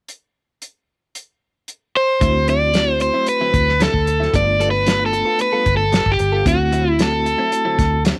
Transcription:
0.08 closed hi-hat
0.62 closed hi-hat
1.15 closed hi-hat
1.68 closed hi-hat
1.97 overdriven electric guitar C5
2.21 fingered electric bass D2, clean electric guitar D3 F#3 C4 E4, reed electric piano A3 C4 E4 F#4, kick, closed hi-hat
2.35 muted clean electric guitar stroke
2.48 clean electric guitar D3 F#3 C4 E4, overdriven electric guitar D5, closed hi-hat
2.62 muted clean electric guitar stroke
2.74 reed electric piano A3 C4 F#4, snare, closed hi-hat
2.88 muted clean electric guitar stroke
3.00 overdriven electric guitar C5, muted clean electric guitar stroke, closed hi-hat
3.14 clean electric guitar F#3 C4 E4
3.27 overdriven electric guitar B4, muted clean electric guitar stroke, closed hi-hat
3.41 clean electric guitar D3 F#3 C4 E4
3.54 fingered electric bass D2, kick, closed hi-hat
3.69 snare
3.80 clean electric guitar D3 F#3 C4 E4, overdriven electric guitar A4, snare, closed hi-hat
3.94 fingered electric bass D2, kick
4.07 muted clean electric guitar stroke, closed hi-hat
4.20 clean electric guitar F#3 C4 E4, snare
4.33 fingered electric bass G1, clean electric guitar G3 B3 F4 A4, reed electric piano A3 B3 D4 F4, overdriven electric guitar D5, kick, closed hi-hat
4.46 muted clean electric guitar stroke
4.59 clean electric guitar G3 B3 F4 A4, closed hi-hat
4.71 overdriven electric guitar B4, muted clean electric guitar stroke
4.86 reed electric piano A3 B3 D4 F4, snare, closed hi-hat
4.99 muted clean electric guitar stroke
5.06 overdriven electric guitar A4
5.13 muted clean electric guitar stroke, closed hi-hat
5.25 clean electric guitar B3 F4 A4
5.39 overdriven electric guitar B4, muted clean electric guitar stroke, closed hi-hat
5.52 clean electric guitar G3 B3 F4 A4
5.66 fingered electric bass G1, kick, closed hi-hat
5.77 overdriven electric guitar A4
5.92 clean electric guitar G3 B3 F4 A4, snare, closed hi-hat
6.06 fingered electric bass G1, muted clean electric guitar stroke, kick
6.12 overdriven electric guitar G4
6.19 fingered electric bass G1, muted clean electric guitar stroke, closed hi-hat
6.32 clean electric guitar B3 F4 A4
6.45 fingered electric bass D2, clean electric guitar D3 F#3 C4 E4, reed electric piano A3 C4 E4 F#4, overdriven electric guitar F#4, kick, closed hi-hat
6.59 muted clean electric guitar stroke
6.72 clean electric guitar D3 F#3 C4 E4, closed hi-hat
6.85 muted clean electric guitar stroke
6.91 overdriven electric guitar E4
6.99 reed electric piano A3 C4 E4 F#4, overdriven electric guitar A4, snare, closed hi-hat
7.12 muted clean electric guitar stroke
7.25 muted clean electric guitar stroke, closed hi-hat
7.38 clean electric guitar F#3 C4 E4
7.51 muted clean electric guitar stroke, closed hi-hat
7.65 clean electric guitar D3 F#3 C4 E4
7.78 fingered electric bass D2, muted clean electric guitar stroke, kick, snare, closed hi-hat
8.05 clean electric guitar D3 F#3 C4 E4, snare, closed hi-hat

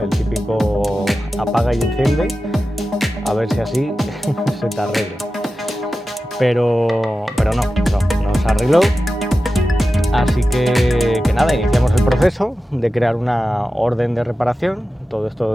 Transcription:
Already playing: ambient pad D#4 G#4 F#5 B5
0.02 synth pluck G#3
0.12 kick, snare, closed hi-hat
0.26 synth pluck G#3
0.36 synth pluck G#3, closed hi-hat
0.60 synth pluck G#3, kick, closed hi-hat
0.74 synth pluck G#3
0.84 closed hi-hat, open hi-hat
0.99 synth pluck G#3
1.08 synth pluck G#3, kick, snare, clap, closed hi-hat
1.33 synth pluck G#3, closed hi-hat
1.47 synth pluck G#3, closed hi-hat
1.57 kick, closed hi-hat
1.71 synth pluck G#3, snare
1.81 synth pluck G#3, digital synth lead F#4, kick, closed hi-hat
1.95 digital synth lead F#4
2.05 synth pluck G#3, digital synth lead D#4, kick, snare, closed hi-hat
2.20 synth pluck G#3, digital synth lead D#4
2.30 closed hi-hat
2.44 synth pluck G#3
2.54 synth pluck G#3, kick, closed hi-hat
2.78 synth pluck G#3, snare, closed hi-hat
2.92 synth pluck G#3, closed hi-hat
3.02 kick, snare, clap, closed hi-hat
3.16 synth pluck G#3
3.26 synth pluck G#3, snare, closed hi-hat
3.50 synth pluck G#3, kick, closed hi-hat
3.65 synth pluck G#3, snare
3.74 closed hi-hat
3.89 synth pluck G#3
3.99 synth pluck G#3, kick, snare, closed hi-hat
4.23 synth pluck G#3, closed hi-hat
4.37 synth pluck G#3
4.47 synth pluck G#3, kick, closed hi-hat
4.62 synth pluck G#3
4.71 closed hi-hat, open hi-hat
4.86 synth pluck G#3
4.95 synth pluck G#3, kick, snare, clap, closed hi-hat
5.19 synth pluck G#3, closed hi-hat
5.34 synth pluck G#3, closed hi-hat
5.44 synth pluck G#3, kick, closed hi-hat
5.58 synth pluck G#3, snare
5.68 kick, snare, closed hi-hat
5.83 synth pluck G#3
5.93 synth pluck G#3, kick, snare, closed hi-hat
6.07 synth pluck G#3, snare, closed hi-hat
6.17 closed hi-hat
6.31 synth pluck G#3, snare, closed hi-hat
6.89 cross-stick
7.04 cross-stick
7.28 cross-stick
7.38 sub bass G#1, synth pluck G#3, ambient pad D#4, kick, closed hi-hat
7.52 ambient pad B5, cross-stick, snare, closed hi-hat
7.61 synth pluck G#3, ambient pad G#4, closed hi-hat
7.76 sub bass G#1, synth pluck G#3, high tom
7.86 kick, snare, closed hi-hat, claves
8.00 synth pluck G#3, closed hi-hat, mid tom
8.06 ambient pad F#5
8.10 sub bass G#1, synth pluck G#3, cross-stick, closed hi-hat
8.34 synth pluck G#3, kick, closed hi-hat, high tom
8.49 sub bass G#1, synth pluck G#3, closed hi-hat, claves
8.58 closed hi-hat, open hi-hat
8.73 synth pluck G#3, closed hi-hat
8.83 sub bass D#2, synth pluck G#3, kick, cross-stick, snare, clap, closed hi-hat
8.97 closed hi-hat, high tom
9.07 synth pluck G#3, closed hi-hat, claves
9.21 synth pluck G#3, closed hi-hat
9.31 sub bass G#1, kick, closed hi-hat
9.45 synth pluck G#3, cross-stick, snare, closed hi-hat
9.55 synth pluck G#3, digital synth lead F#4, kick, closed hi-hat, mid tom, high tom
9.70 sub bass G#1, digital synth lead F#4, claves
9.80 synth pluck G#3, digital synth lead D#4, kick, snare, closed hi-hat
9.94 synth pluck G#3, digital synth lead D#4, closed hi-hat, mid tom
10.04 sub bass G#1, closed hi-hat
10.18 synth pluck G#3, cross-stick, high tom
10.28 synth pluck G#3, kick, closed hi-hat, claves
10.42 sub bass G#1, closed hi-hat
10.52 synth pluck G#3, snare, closed hi-hat
10.66 synth pluck G#3, closed hi-hat
10.76 sub bass D#2, kick, cross-stick, snare, clap, closed hi-hat, high tom
10.91 synth pluck G#3, closed hi-hat, claves
11.00 synth pluck G#3, snare, closed hi-hat
11.15 closed hi-hat
11.25 sub bass G#1, synth pluck G#3, kick, closed hi-hat
11.39 synth pluck G#3, ambient pad D#6, snare, closed hi-hat, high tom
11.49 cross-stick, closed hi-hat, claves
11.63 sub bass G#1, synth pluck G#3
11.73 synth pluck G#3, kick, snare, closed hi-hat
11.87 closed hi-hat, mid tom
11.97 sub bass G#1, synth pluck G#3, closed hi-hat, high tom
12.12 synth pluck G#3, cross-stick, claves
12.22 kick, closed hi-hat

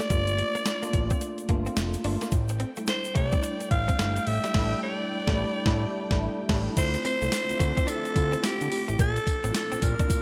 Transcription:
Already playing: tine electric piano A3 A#3 D4 F4 G4, alto saxophone D5
0.10 analog synth bass G1, clean electric guitar G3, tine electric piano A3 A#3 D4 F4, kick, closed hi-hat, shaker
0.27 closed hi-hat, shaker
0.38 muted clean electric guitar stroke, closed hi-hat
0.55 clean electric guitar A#3, closed hi-hat, shaker
0.66 snare, closed hi-hat, shaker
0.83 tine electric piano A3 A#3 D4 F4, clean electric guitar A#3, closed hi-hat, shaker
0.93 analog synth bass A1, muted clean electric guitar stroke, kick, closed hi-hat
1.10 clean electric guitar C4, kick, closed hi-hat, shaker
1.21 muted clean electric guitar stroke, closed hi-hat, shaker
1.38 closed hi-hat, shaker
1.49 analog synth bass G1, tine electric piano A3 A#3 D4 F4, clean electric guitar A#3, kick, closed hi-hat
1.66 clean electric guitar C4, closed hi-hat, shaker
1.77 analog synth bass F1, muted clean electric guitar stroke, snare, closed hi-hat, shaker
1.94 closed hi-hat, shaker
2.04 analog synth bass G1, tine electric piano A3 A#3 D4 F4, clean electric guitar D4, open hi-hat
2.21 clean electric guitar A#3, snare, closed hi-hat, shaker
2.32 analog synth bass A1, string section A3 A4 D5 G5, kick, closed hi-hat, shaker
2.48 muted clean electric guitar stroke, closed hi-hat, shaker
2.60 clean electric guitar C4, closed hi-hat
2.76 tine electric piano G3 A3 D4 E4, clean electric guitar A3, closed hi-hat, shaker
2.87 alto saxophone C5, muted clean electric guitar stroke, snare, closed hi-hat, shaker
3.04 closed hi-hat, shaker
3.15 analog synth bass C2, clean electric guitar A3, alto saxophone D5, kick, closed hi-hat
3.32 tine electric piano G3 A3 D4 E4, clean electric guitar C4, kick, closed hi-hat, shaker
3.43 clean electric guitar D4, closed hi-hat, shaker
3.60 muted clean electric guitar stroke, closed hi-hat, shaker
3.71 analog synth bass A1, alto saxophone F5, kick, closed hi-hat
3.88 clean electric guitar C4, kick, closed hi-hat, shaker
3.98 analog synth bass G1, tine electric piano G3 A3 D4 E4, clean electric guitar A3, snare, closed hi-hat, shaker
4.16 muted clean electric guitar stroke, closed hi-hat, shaker
4.27 analog synth bass A1, alto saxophone E5, open hi-hat
4.44 clean electric guitar G3, snare, closed hi-hat, shaker
4.54 analog synth bass A1, tine electric piano G3 A3 E4, kick, snare, crash
4.61 tine electric piano D4
4.83 alto saxophone D5
5.27 analog synth bass A1, tine electric piano G3 A3 D4 E4, kick, snare
5.66 analog synth bass A1, tine electric piano G3 A3 E4, kick, snare
5.73 tine electric piano D4
6.11 analog synth bass A1, tine electric piano G3 A3 E4, kick, snare
6.18 tine electric piano D4
6.49 analog synth bass A1, tine electric piano G3 A3 D4 E4, kick, snare, crash
6.77 analog synth bass D2, string section D3 F3 C4 D4 E5, tine electric piano A3 C4 E4 F4, alto saxophone C5, kick, closed hi-hat, crash, shaker
6.94 muted clean electric guitar stroke, closed hi-hat, shaker
7.05 clean electric guitar C4, alto saxophone C5, closed hi-hat, tambourine
7.22 analog synth bass C2, clean electric guitar A3, closed hi-hat, shaker
7.32 muted clean electric guitar stroke, snare, closed hi-hat, tambourine, shaker
7.49 analog synth bass D2, tine electric piano A3 C4 E4 F4, closed hi-hat, shaker
7.59 analog synth bass D2, clean electric guitar A3, kick, closed hi-hat, tambourine, shaker
7.77 clean electric guitar C4, kick, closed hi-hat, shaker
7.87 clean electric guitar D4, alto saxophone A4, closed hi-hat, tambourine, shaker
8.05 muted clean electric guitar stroke, closed hi-hat, shaker
8.15 analog synth bass D2, tine electric piano A3 C4 E4 F4, kick, closed hi-hat, tambourine
8.32 clean electric guitar C4, closed hi-hat, shaker
8.43 clean electric guitar C4, alto saxophone G4, snare, closed hi-hat, tambourine, shaker
8.61 analog synth bass D3, muted clean electric guitar stroke, closed hi-hat, shaker
8.71 tine electric piano A3 C4 E4 G4, open hi-hat, tambourine
8.88 analog synth bass A1, clean electric guitar A3, closed hi-hat, shaker
8.98 analog synth bass A#1, string section A#2 D4, clean electric guitar A#3, alto saxophone A4, kick, closed hi-hat, shaker
9.16 closed hi-hat, shaker
9.27 muted clean electric guitar stroke, kick, closed hi-hat, tambourine
9.43 analog synth bass A1, tine electric piano A3 C4 D4 E4, clean electric guitar C4, closed hi-hat, shaker
9.51 tine electric piano F4, snare, closed hi-hat, tambourine, shaker
9.56 alto saxophone A4
9.72 analog synth bass A#1, clean electric guitar C4, closed hi-hat, shaker
9.82 analog synth bass A#1, alto saxophone A#4, muted clean electric guitar stroke, kick, closed hi-hat, tambourine, shaker
9.99 tine electric piano A#3 C4 D4 E4, clean electric guitar D4, kick, closed hi-hat, shaker
10.07 tine electric piano F4, muted clean electric guitar stroke, kick, closed hi-hat, tambourine, shaker

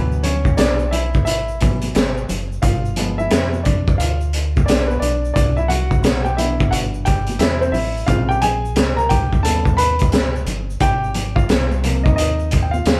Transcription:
Already playing: fingered electric bass D2, grand piano E3 F#3 B3 B4
0.12 shaker
0.23 grand piano C#4 C#5, closed hi-hat, high conga, low conga, shaker
0.45 kick, shaker
0.57 fingered electric bass B1, grand piano D4 D5, snare, closed hi-hat, shaker
0.79 high conga, shaker
0.91 grand piano E4 E5, closed hi-hat, low conga, shaker
1.14 kick, shaker
1.25 fingered electric bass A1, grand piano E4 E5, closed hi-hat, shaker
1.48 shaker
1.61 grand piano E3 F#3 B3, kick, closed hi-hat, shaker
1.82 closed hi-hat, high conga, shaker
1.95 fingered electric bass G#1, snare, closed hi-hat, shaker
2.17 shaker
2.29 fingered electric bass F#1, closed hi-hat, low conga, shaker
2.52 shaker
2.62 fingered electric bass G1, grand piano F4 F5, kick, closed hi-hat, shaker
2.85 shaker
2.96 grand piano F3 G#3 B3, closed hi-hat, high conga, low conga, shaker
3.18 grand piano E4 E5, shaker
3.31 fingered electric bass F2, snare, closed hi-hat, shaker
3.53 high conga, shaker
3.64 grand piano D4 D5, kick, closed hi-hat, low conga, shaker
3.87 kick, shaker
3.98 fingered electric bass D2, grand piano F4 F5, closed hi-hat, shaker
4.21 shaker
4.33 closed hi-hat, shaker
4.56 kick, high conga, shaker
4.66 fingered electric bass B1, grand piano D4 D5, snare, closed hi-hat, shaker
4.87 grand piano B3 B4, shaker
5.00 fingered electric bass B1, grand piano D4 D5, closed hi-hat, low conga, shaker
5.25 shaker
5.34 fingered electric bass C2, grand piano D4 D5, kick, closed hi-hat, shaker
5.57 grand piano E4 E5, shaker
5.68 grand piano F#4 F#5, closed hi-hat, high conga, low conga, shaker
5.91 kick, shaker
6.02 fingered electric bass B1, snare, closed hi-hat, shaker
6.24 grand piano G4 G5, high conga, shaker
6.37 grand piano D3 E3 B3 E4 E5, closed hi-hat, low conga, shaker
6.60 kick, shaker
6.71 fingered electric bass G1, grand piano F#4 F#5, closed hi-hat, shaker
6.94 shaker
7.05 grand piano G4 G5, kick, closed hi-hat, shaker
7.27 closed hi-hat, high conga, shaker
7.39 fingered electric bass E2, grand piano E4 E5, snare, closed hi-hat, shaker
7.61 grand piano C4 C5, shaker
7.72 fingered electric bass A1, grand piano E4 E5, open hi-hat, low conga, shaker
7.97 shaker
8.06 fingered electric bass A#1, grand piano C#3 G#3 C4 F4 F5, kick, closed hi-hat, shaker
8.29 grand piano G4 G5, shaker
8.42 grand piano G#4 G#5, closed hi-hat, high conga, low conga, shaker
8.65 shaker
8.76 fingered electric bass C#2, snare, closed hi-hat, shaker
8.96 grand piano A#4 A#5, high conga, shaker
9.09 grand piano G4 G5, kick, closed hi-hat, low conga, shaker
9.33 kick, shaker
9.43 fingered electric bass D#2, grand piano C#3 G3 B3 A4 A5, closed hi-hat, shaker
9.65 kick, shaker
9.77 grand piano B4 B5, closed hi-hat, shaker
9.99 kick, closed hi-hat, high conga, shaker
10.12 fingered electric bass C#2, snare, closed hi-hat, shaker
10.36 shaker
10.46 fingered electric bass G1, closed hi-hat, low conga, shaker
10.70 shaker
10.80 fingered electric bass G#1, grand piano G4 G5, kick, closed hi-hat, shaker
11.04 shaker
11.14 closed hi-hat, high conga, low conga, shaker
11.36 grand piano F4 F5, kick, shaker
11.49 fingered electric bass C2, snare, closed hi-hat, shaker
11.71 high conga, shaker
11.82 grand piano C3 F3 A#3, closed hi-hat, low conga, shaker
12.04 grand piano D#4 D#5, kick, shaker
12.16 fingered electric bass D#2, grand piano D#4 D#5, closed hi-hat, shaker
12.39 shaker
12.51 kick, closed hi-hat, shaker
12.62 grand piano G5
12.71 grand piano F4 F5, high conga, shaker
12.85 fingered electric bass D#2, snare, closed hi-hat, shaker

